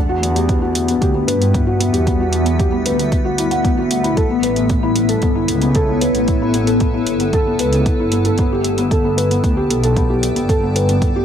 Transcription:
Already playing: E2 B3 D4 D5
0.09 F#4
0.22 B3 E5, closed hi-hat
0.35 G4, closed hi-hat
0.48 B3, kick, closed hi-hat
0.61 G3 F#4
0.75 closed hi-hat
0.88 B3, closed hi-hat
1.01 D2 G4, kick, closed hi-hat
1.14 B3
1.28 G2 B4, closed hi-hat
1.41 B3, closed hi-hat
1.54 kick, closed hi-hat
1.67 F#4
1.80 B3, closed hi-hat
1.93 E2 G4, closed hi-hat
2.06 B3, kick, closed hi-hat
2.20 F#4
2.33 closed hi-hat
2.45 B3, closed hi-hat
2.59 G4, kick, closed hi-hat
2.72 B3
2.85 D2 B4, closed hi-hat
2.99 B3, closed hi-hat
3.12 kick, closed hi-hat
3.25 F#4
3.38 E4, closed hi-hat
3.51 F#5, closed hi-hat
3.64 D2 B3, kick, closed hi-hat
3.77 F#4
3.91 closed hi-hat
4.03 E4, closed hi-hat
4.17 A1 A4, kick, closed hi-hat
4.30 B3 A4
4.39 C#5, closed hi-hat
4.43 B4
4.56 B3, closed hi-hat
4.69 kick, closed hi-hat
4.83 E4
4.96 B3, closed hi-hat
5.09 A4, closed hi-hat
5.22 G1 B3, kick, closed hi-hat
5.35 E4
5.48 C#2, closed hi-hat
5.62 B3, closed hi-hat
5.75 A4, kick, closed hi-hat
5.89 B3
6.01 B4, closed hi-hat
6.14 A1 B3, closed hi-hat
6.28 kick, closed hi-hat
6.42 E4
6.54 B3, closed hi-hat
6.67 A4, closed hi-hat
6.80 B3, kick, closed hi-hat
6.94 E4
7.07 G1, closed hi-hat
7.20 B3, closed hi-hat
7.33 A4, kick, closed hi-hat
7.47 B3
7.59 C#2 B4, closed hi-hat
7.73 B3, closed hi-hat
7.86 kick, closed hi-hat
7.99 G1 E4
8.12 B3, closed hi-hat
8.25 A4, closed hi-hat
8.38 G1 B3, kick, closed hi-hat
8.52 G4
8.59 G5
8.64 closed hi-hat
8.78 B3, closed hi-hat
8.90 A4 D5, kick, closed hi-hat
9.04 B3
9.17 B4, closed hi-hat
9.31 B3, closed hi-hat
9.43 D2, kick, closed hi-hat
9.57 G4
9.70 B1 B3, closed hi-hat
9.84 A4, closed hi-hat
9.96 B3, kick, closed hi-hat
10.10 G4
10.23 closed hi-hat
10.36 G1 B3, closed hi-hat
10.49 A4, kick, closed hi-hat
10.63 B3
10.76 B4, closed hi-hat
10.89 B3, closed hi-hat
11.02 kick, closed hi-hat
11.16 G4

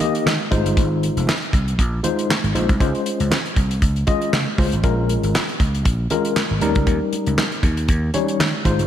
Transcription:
0.00 A#3 D#4 G4 D#5, closed hi-hat, muted conga, low conga
0.15 closed hi-hat
0.26 D#3, snare, clap, high conga
0.51 G#1 G#3 D#4 F4 C5, kick, closed hi-hat, high conga
0.66 G1, closed hi-hat
0.77 G#1, kick, closed hi-hat, muted conga
1.03 closed hi-hat
1.17 F1, closed hi-hat
1.27 snare, clap, high conga
1.42 closed hi-hat
1.53 C2, kick, closed hi-hat
1.68 closed hi-hat
1.79 A#1, kick, closed hi-hat
2.03 G#3 D#4 F4 C5, closed hi-hat, muted conga, low conga
2.19 closed hi-hat
2.30 snare, clap, high conga
2.44 G#1, closed hi-hat
2.54 A#1 G#3 D#4 F4 C5, closed hi-hat, high conga
2.69 C2, kick, closed hi-hat
2.80 C#2 G#3 C#4 F4 C5, kick, closed hi-hat, muted conga
2.95 closed hi-hat
3.06 closed hi-hat
3.20 C#2, closed hi-hat
3.31 snare, clap, high conga
3.45 closed hi-hat
3.56 C2, kick, closed hi-hat
3.71 closed hi-hat
3.82 C#2, kick, closed hi-hat
3.96 closed hi-hat
4.07 G#3 C#4 F4 D#5, kick, closed hi-hat, muted conga, low conga
4.22 closed hi-hat
4.33 C#3, snare, clap, high conga
4.58 C#2 G#3 C#4 F4 C5, kick, open hi-hat, high conga
4.72 G#1, closed hi-hat
4.83 A#1 G#3 C#4 F4 A#4, kick, closed hi-hat, muted conga
5.09 closed hi-hat, muted conga
5.23 G#1, closed hi-hat
5.34 snare, clap, high conga
5.49 closed hi-hat
5.60 C#2, kick, closed hi-hat
5.75 closed hi-hat
5.85 A#1, kick, closed hi-hat
6.10 G#3 C#4 F4 A#4, closed hi-hat, muted conga, low conga
6.25 closed hi-hat
6.36 snare, clap, high conga
6.51 G#1
6.61 D#2 G3 C#4 D#4 A#4, closed hi-hat, high conga
6.75 C#2, kick, closed hi-hat
6.87 D#2, kick, closed hi-hat, muted conga
7.13 closed hi-hat, muted conga
7.26 C#2, closed hi-hat
7.38 snare, clap, high conga
7.52 closed hi-hat
7.63 D#2, kick, closed hi-hat
7.77 closed hi-hat
7.88 D#2, kick, closed hi-hat
8.14 G3 C#4 D#4 C#5, closed hi-hat, muted conga, low conga
8.28 closed hi-hat
8.40 D#3, snare, clap, high conga
8.65 G#1 G#3 D#4 F4 C5, kick, closed hi-hat, high conga
8.79 G1, closed hi-hat

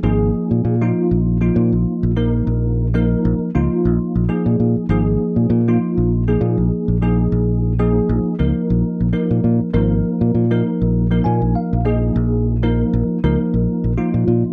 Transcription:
0.03 G#1 F3 A#3 D#4 G#4
0.34 muted fingered electric bass stroke
0.51 A#2
0.65 A#2
0.81 F3 A#3 D#4 F4
1.11 A#1
1.41 F3 A#3 D#4 F4
1.56 A#2
1.72 A#1
2.03 A#1
2.16 F3 A#3 D#4 A#4
2.47 A#1
2.94 F3 A#3 D#4 A#4
3.25 A#1
3.39 muted fingered electric bass stroke
3.55 C#2 F3 A#3 D#4 F4
3.85 A#1
4.15 A#1
4.29 F3 A#3 D#4 G#4
4.46 A#2
4.60 A#2
4.76 muted fingered electric bass stroke
4.89 G#1 F3 A#3 D#4 G#4
5.20 muted fingered electric bass stroke
5.36 A#2
5.50 A#2
5.68 F3 A#3 D#4 F4
5.98 A#1
6.28 F3 A#3 D#4 G#4
6.41 A#2
6.58 A#1
6.88 A#1
7.02 F3 A#3 D#4 G#4
7.32 A#1
7.79 F3 A#3 D#4 G#4
8.09 A#1
8.23 muted fingered electric bass stroke
8.39 C#2 F3 A#3 D#4 A#4
8.70 A#1
9.00 A#1
9.13 F3 A#3 D#4 A#4
9.31 A#2
9.44 A#2
9.61 muted fingered electric bass stroke
9.74 G#1 F3 A#3 D#4 A#4
10.05 muted fingered electric bass stroke
10.21 A#2
10.35 A#2
10.50 F3 A#3 D#4 A#4
10.81 A#1
11.11 F3 A#3 D#4 A#4
11.24 A#2 G#5
11.42 A#1
11.55 F5
11.73 A#1
11.85 F3 A#3 D#4 G#4 D#5
12.16 A#1
12.63 F3 A#3 D#4 A#4
12.93 A#1
13.07 muted fingered electric bass stroke
13.24 C#2 F3 A#3 D#4 A#4
13.54 A#1
13.84 A#1
13.97 F3 A#3 D#4 F4
14.14 A#2
14.28 A#2
14.44 muted fingered electric bass stroke

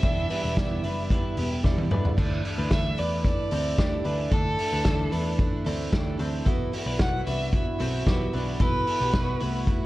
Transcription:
Already playing: E5
0.03 E1 D3 E3 G3 B3 D4 E4 A4, kick, closed hi-hat
0.29 G3 B3 D4 E4 B4, open hi-hat
0.43 E1
0.56 E1 D3 E3 G3 B3 E4 G4 D5, kick, snare, closed hi-hat
0.83 F#1 G3 B3 D4 E4 B4, open hi-hat
1.10 D3 G3 B3 D4 E4 B4, kick, closed hi-hat
1.37 E1 G3 B3 E4 G4, open hi-hat
1.63 E1 D3 E3 G3 B3 D4 E4 A4, kick, snare
1.78 high tom
1.90 E1 G3 B3 D4 E4 B4, mid tom
2.05 floor tom
2.17 D2 D3 E3 A3 D4 E4 A4, kick, crash
2.43 A3 D4 E4, open hi-hat
2.58 D2 D4 B4
2.70 D2 D3 E3 A3 D4 E4 A4 E5, kick, snare, closed hi-hat
2.97 E2 A3 D4 E4 B4 D5, open hi-hat
3.24 E3 A3 D4 E4 D5, kick, closed hi-hat
3.51 D2 A3 C4 D4 E4 A4, open hi-hat
3.78 D2 D3 E3 A3 D4 E4 G4, kick, snare, closed hi-hat
4.04 D2 A3 D4 E4 B4, open hi-hat
4.31 D2 D3 E3 A3 D4 E4 A4, kick, closed hi-hat
4.58 A3 D4 E4, open hi-hat
4.72 D2 D4 B4
4.85 D2 D3 E3 A3 D4 E4 A4, kick, snare, closed hi-hat
5.11 E2 A3 D4 E4 B4, open hi-hat
5.38 E3 A3 D4 E4, kick, closed hi-hat
5.64 D2 A3 C4 D4 E4 A4, open hi-hat
5.91 D2 D3 E3 A3 D4 E4 G4, kick, snare, closed hi-hat
6.18 D2 A3 C4 D4 E4 A4, open hi-hat
6.45 B1 B2 E3 B3 E4 F#4 A4, kick, closed hi-hat
6.72 B3 E4 F#4, open hi-hat
6.86 B1 D4 B4
6.98 B1 B2 E3 B3 E4 F#4 A4 F#5, kick, snare, closed hi-hat
7.26 C2 B3 D4 E4 F#4 B4 E5, open hi-hat
7.52 E3 B3 E4 F#4 E5, kick, closed hi-hat
7.79 B1 B3 C4 E4 F#4 A4, open hi-hat
8.06 B1 B2 E3 B3 E4 F#4 G4, kick, snare, closed hi-hat
8.32 B1 B3 D4 E4 F#4 B4, open hi-hat
8.60 B1 B2 E3 B3 E4 F#4 A4 B4, kick, closed hi-hat
8.86 B3 E4 F#4, open hi-hat
9.00 B1 B3 G4
9.13 B1 B2 E3 B3 E4 F#4, kick, snare, closed hi-hat
9.40 C2 A3 B3 E4 F#4, open hi-hat
9.66 E3 B3 E4 F#4, kick, closed hi-hat

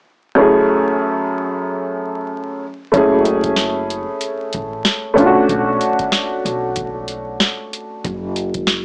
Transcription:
0.35 F#2 A3 C#4
0.39 E4 G#4
2.92 F#1 A3 C#4 E4, kick, closed hi-hat
2.97 G#4
3.25 closed hi-hat
3.44 kick, closed hi-hat
3.56 snare, closed hi-hat
3.90 closed hi-hat
4.21 closed hi-hat
4.53 A1, kick, closed hi-hat
4.85 snare, closed hi-hat
5.14 B1 A3 C#4 D4, kick
5.18 F4, closed hi-hat
5.26 F#4
5.49 B1, kick, closed hi-hat
5.81 closed hi-hat
5.99 kick, closed hi-hat
6.12 snare, closed hi-hat
6.45 B1, closed hi-hat
6.76 kick, closed hi-hat
7.08 closed hi-hat
7.40 snare, closed hi-hat
7.73 closed hi-hat
8.04 F#1, kick, closed hi-hat
8.36 closed hi-hat
8.54 kick, closed hi-hat
8.67 snare, closed hi-hat

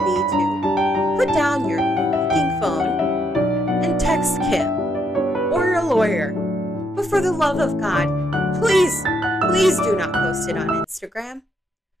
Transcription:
Already playing: G2 B4 C#5
0.00 G3 D4 G4 B5
0.16 B5
0.32 G2 A#5
0.63 G3 D4 G4 A5
0.77 G5
0.95 G3 D4 G4 A#5
1.28 A2 A5
1.63 G3 C#4 E4
1.78 G5
1.97 G3 C#4 E4 F#5
2.13 E5
2.30 E2 G5
2.64 G3 C#4 E4
2.80 F#5
2.99 G3 C#4 E4 E5
3.35 B1 D5
3.68 F#3 B3 D4 F#5
4.05 F#3 B3 D4 A5
4.40 G2 G5
4.59 E5
4.77 G3 B3 D4
4.95 D5
5.15 G3 B3 D4 C#5
5.35 B4
5.56 A2 A4
5.94 F#3 A3 D4
6.35 F#3 A3 D4
6.74 A2
7.12 E3 A3 C#4
7.53 E3 A3 C#4
7.93 D2 D5 D6
8.33 F#3 A3 D4 F#5 F#6
8.69 B5 B6
9.05 A2 A5 A6
9.22 F#5 F#6
9.41 F#3 A3 D4 E5 E6
9.78 D5 D6
10.14 C#2 F#5 F#6
10.51 E3 A3 G4
10.69 E5 E6

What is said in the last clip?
be to put down your fucking phone and text Kim or your lawyer. But for the love of God, please, please do not post it on Instagram.